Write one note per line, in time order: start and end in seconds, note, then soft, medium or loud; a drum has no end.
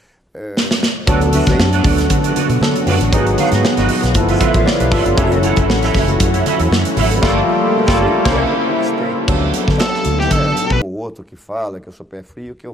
0.57 snare medium
0.71 snare medium
0.83 snare medium
1.06 1.40 D2 loud
1.06 3.10 D3 medium
1.06 2.58 F#3 medium
1.06 3.10 A3 medium
1.06 5.13 B3 medium
1.06 2.58 B3 medium
1.06 1.28 D4 medium
1.06 2.58 D4 medium
1.06 4.11 F#4 medium
1.06 1.21 F#4 medium
1.06 2.59 A4 medium
1.06 1.21 B4 medium
1.06 1.20 D5 medium
1.06 kick loud
1.06 closed hi-hat medium
1.06 muted conga soft
1.06 low conga medium
1.21 muted clean electric guitar stroke soft
1.21 closed hi-hat soft
1.33 1.47 D4 medium
1.33 1.47 F#4 medium
1.33 1.46 B4 medium
1.33 1.46 E5 medium
1.33 closed hi-hat medium
1.33 muted conga soft
1.33 high conga medium
1.46 1.57 D2 medium
1.46 1.58 D4 soft
1.46 1.59 F#4 soft
1.46 1.59 B4 medium
1.46 1.59 D5 medium
1.46 kick medium
1.46 snare soft
1.46 closed hi-hat soft
1.46 high conga medium
1.58 1.80 F#2 medium
1.58 muted clean electric guitar stroke soft
1.58 snare loud
1.58 muted conga soft
1.73 1.83 D4 medium
1.73 1.83 F#4 medium
1.73 1.84 B4 medium
1.73 1.84 D5 medium
1.73 closed hi-hat soft
1.84 2.06 D2 medium
1.84 2.02 D4 medium
1.84 1.98 F#4 medium
1.84 1.97 B4 medium
1.84 1.96 D5 medium
1.84 kick medium
1.84 open hi-hat medium
1.84 low conga medium
1.98 muted clean electric guitar stroke soft
1.98 snare soft
1.98 closed hi-hat soft
1.98 high conga soft
2.10 2.31 D3 loud
2.10 muted clean electric guitar stroke soft
2.10 kick medium
2.10 closed hi-hat medium
2.24 2.34 D4 soft
2.24 2.34 F#4 soft
2.24 2.35 B4 medium
2.24 2.35 D5 medium
2.24 closed hi-hat medium
2.35 2.56 D4 medium
2.35 2.49 F#4 medium
2.35 2.49 B4 medium
2.35 2.48 D5 medium
2.35 closed hi-hat medium
2.35 high conga medium
2.49 2.59 B2 medium
2.49 muted clean electric guitar stroke soft
2.49 closed hi-hat soft
2.61 2.72 D3 loud
2.61 3.11 F#3 soft
2.61 3.11 B3 soft
2.61 3.13 D4 soft
2.61 3.13 A4 medium
2.61 muted clean electric guitar stroke soft
2.61 snare medium
2.61 high conga medium
2.75 muted clean electric guitar stroke soft
2.75 closed hi-hat soft
2.86 2.98 F#2 medium
2.86 3.08 D4 medium
2.86 3.01 F#4 medium
2.86 3.00 B4 medium
2.86 3.00 D5 medium
2.86 open hi-hat medium
2.86 high conga medium
2.86 low conga medium
3.00 3.10 A1 medium
3.00 muted clean electric guitar stroke soft
3.00 closed hi-hat medium
3.12 3.34 G#1 medium
3.12 4.14 D#3 medium
3.12 4.13 F#3 medium
3.12 4.14 G#3 medium
3.12 4.13 B3 medium
3.12 3.33 D#4 medium
3.12 4.14 D#4 medium
3.12 3.26 F#4 medium
3.12 4.14 G#4 medium
3.12 3.26 B4 medium
3.12 3.25 D#5 medium
3.12 kick loud
3.12 closed hi-hat medium
3.12 low conga medium
3.27 muted clean electric guitar stroke soft
3.27 closed hi-hat soft
3.38 3.52 D#4 medium
3.38 3.52 F#4 medium
3.38 3.51 B4 medium
3.38 3.51 F5 medium
3.38 closed hi-hat medium
3.38 muted conga soft
3.38 high conga medium
3.51 3.62 G#2 loud
3.51 3.63 D#4 medium
3.51 3.63 F#4 medium
3.51 3.64 B4 soft
3.51 3.64 D#5 medium
3.51 snare soft
3.51 closed hi-hat soft
3.51 high conga medium
3.64 muted clean electric guitar stroke soft
3.64 snare loud
3.64 muted conga soft
3.77 3.87 G#1 medium
3.77 3.88 D#4 medium
3.77 3.89 F#4 medium
3.77 3.89 B4 medium
3.77 3.90 D#5 medium
3.77 snare soft
3.77 closed hi-hat soft
3.89 4.07 D#4 medium
3.89 4.03 F#4 medium
3.89 4.02 B4 medium
3.89 4.02 D#5 medium
3.89 open hi-hat medium
3.89 low conga medium
4.03 4.13 B1 medium
4.03 muted clean electric guitar stroke soft
4.03 snare soft
4.03 closed hi-hat soft
4.03 high conga soft
4.14 4.36 G1 loud
4.14 5.15 F3 medium
4.14 8.22 A3 medium
4.14 4.22 A#3 soft
4.14 5.16 E4 medium
4.14 4.41 E4 medium
4.14 5.17 F4 medium
4.14 4.41 A4 medium
4.14 muted clean electric guitar stroke soft
4.14 kick medium
4.14 closed hi-hat medium
4.14 muted conga soft
4.21 5.19 B3 medium
4.29 4.39 F4 medium
4.29 4.39 A4 medium
4.29 4.40 B4 medium
4.29 4.40 E5 medium
4.29 closed hi-hat soft
4.40 4.61 F4 medium
4.40 4.54 A4 medium
4.40 4.54 B4 medium
4.40 4.53 E5 medium
4.40 kick medium
4.40 closed hi-hat medium
4.40 muted conga soft
4.40 high conga medium
4.54 4.64 A1 medium
4.54 4.66 C#5 medium
4.54 4.66 E5 medium
4.54 muted clean electric guitar stroke soft
4.54 kick loud
4.54 closed hi-hat soft
4.66 4.79 B4 medium
4.66 4.79 D5 medium
4.66 muted clean electric guitar stroke soft
4.66 snare medium
4.66 high conga medium
4.80 4.90 B1 medium
4.80 4.92 G4 medium
4.80 4.91 B4 medium
4.80 muted clean electric guitar stroke soft
4.80 closed hi-hat soft
4.91 5.13 F4 medium
4.91 5.03 F4 medium
4.91 5.05 A4 medium
4.91 5.05 B4 medium
4.91 5.05 E5 medium
4.91 kick loud
4.91 open hi-hat medium
4.91 high conga medium
4.91 low conga medium
5.05 5.15 G1 medium
5.05 5.30 D4 medium
5.05 5.30 F4 medium
5.05 muted clean electric guitar stroke soft
5.05 closed hi-hat medium
5.15 5.50 F#1 loud
5.15 7.21 E3 medium
5.15 7.18 F#3 medium
5.15 7.18 C#4 medium
5.15 7.21 C#4 medium
5.15 7.18 E4 medium
5.15 5.38 E4 medium
5.15 7.21 F#4 loud
5.15 5.24 G4 medium
5.15 5.31 A4 medium
5.15 5.31 C#5 medium
5.15 5.31 E5 medium
5.15 kick loud
5.15 closed hi-hat medium
5.15 muted conga soft
5.15 low conga medium
5.24 7.22 A4 medium
5.32 muted clean electric guitar stroke soft
5.32 closed hi-hat soft
5.43 5.57 E4 medium
5.43 5.57 A4 medium
5.43 5.57 C#5 medium
5.43 5.57 F#5 medium
5.43 closed hi-hat medium
5.43 muted conga soft
5.43 high conga medium
5.56 5.68 F#1 medium
5.56 5.68 E4 medium
5.56 5.68 A4 medium
5.56 5.68 C#5 medium
5.56 5.68 E5 medium
5.56 kick medium
5.56 closed hi-hat soft
5.56 high conga medium
5.68 5.90 A1 medium
5.68 muted clean electric guitar stroke soft
5.68 snare loud
5.82 5.93 E4 medium
5.82 5.94 A4 medium
5.82 5.94 C#5 medium
5.82 5.95 E5 medium
5.82 snare soft
5.82 closed hi-hat soft
5.93 6.16 F#1 medium
5.93 6.12 E4 medium
5.93 6.08 A4 medium
5.93 6.08 C#5 medium
5.93 6.07 E5 medium
5.93 kick medium
5.93 snare soft
5.93 open hi-hat medium
5.93 muted conga soft
5.93 low conga medium
6.08 muted clean electric guitar stroke soft
6.08 closed hi-hat soft
6.08 high conga soft
6.20 6.41 F#2 loud
6.20 muted clean electric guitar stroke soft
6.20 kick loud
6.20 closed hi-hat loud
6.34 6.45 E4 soft
6.34 6.45 A4 soft
6.34 6.46 C#5 medium
6.34 6.46 E5 medium
6.34 closed hi-hat medium
6.46 6.67 E4 medium
6.46 6.60 A4 medium
6.46 6.59 C#5 medium
6.46 6.59 E5 medium
6.46 closed hi-hat medium
6.46 muted conga soft
6.46 high conga medium
6.59 6.69 E2 medium
6.59 muted clean electric guitar stroke soft
6.59 closed hi-hat soft
6.71 6.83 F#2 loud
6.71 muted clean electric guitar stroke soft
6.71 snare medium
6.71 high conga medium
6.85 muted clean electric guitar stroke soft
6.85 closed hi-hat medium
6.97 7.11 A1 medium
6.97 7.18 E4 medium
6.97 7.11 A4 medium
6.97 7.10 C#5 medium
6.97 7.10 E5 loud
6.97 open hi-hat medium
6.97 muted conga soft
6.97 high conga medium
6.97 low conga medium
7.11 7.22 G#1 medium
7.11 muted clean electric guitar stroke soft
7.11 closed hi-hat medium
7.22 7.41 G1 medium
7.22 8.25 F3 medium
7.22 7.40 G3 loud
7.22 7.40 A3 loud
7.22 7.41 A#3 medium
7.22 8.24 A#3 medium
7.22 7.41 F4 loud
7.22 7.41 F4 medium
7.22 8.25 G4 medium
7.22 7.41 A4 medium
7.22 7.41 A4 loud
7.22 7.41 D5 loud
7.22 kick loud
7.22 snare medium
7.22 crash medium
7.29 7.44 A#3 loud
7.87 8.05 G1 loud
7.87 8.04 G3 medium
7.87 8.05 A3 medium
7.87 8.06 A#3 medium
7.87 8.05 F4 loud
7.87 8.06 F4 loud
7.87 8.05 A4 loud
7.87 8.06 A4 medium
7.87 8.05 D5 loud
7.87 kick loud
7.87 snare medium
7.93 8.08 A#3 medium
8.24 8.43 C2 loud
8.24 9.27 C#3 medium
8.24 8.43 A#3 medium
8.24 9.27 A#3 medium
8.24 8.44 A#3 medium
8.24 9.27 C4 medium
8.24 8.43 C#4 medium
8.24 9.27 E4 medium
8.24 8.44 E4 medium
8.24 8.43 G4 medium
8.24 8.44 C5 medium
8.24 8.43 C#5 medium
8.24 kick loud
8.24 snare loud
8.24 crash medium
8.32 8.47 E4 medium
9.27 9.49 D2 medium
9.27 10.82 F#3 medium
9.27 10.82 B3 medium
9.27 10.82 D4 medium
9.27 10.82 A4 medium
9.27 kick loud
9.27 crash medium
9.54 closed hi-hat medium
9.68 9.78 D3 medium
9.68 kick medium
9.68 snare soft
9.80 10.19 A4 medium
9.80 snare loud
9.80 closed hi-hat medium
9.94 snare soft
10.05 10.27 D2 medium
10.05 closed hi-hat medium
10.20 10.32 G4 medium
10.20 snare soft
10.31 10.52 D3 loud
10.31 10.72 A4 medium
10.31 kick medium
10.31 closed hi-hat medium
10.57 closed hi-hat medium
10.70 10.80 B2 medium
10.70 10.82 B4 medium
10.70 kick medium